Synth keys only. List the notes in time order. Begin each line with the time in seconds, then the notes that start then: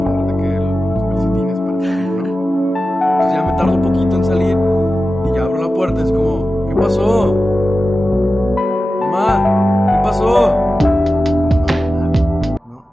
Already playing: F#3 C#4 A4 E5
2.75 A5
3.01 F#5
3.19 E5
3.62 F#3 C4 A4
3.68 E5
6.75 G3 F#4 A4
6.79 B4 C#5
8.57 B5
9.01 A5
9.28 G5
9.45 E5
9.88 F#5
10.35 D5
10.79 E3 D4 G4
10.85 E5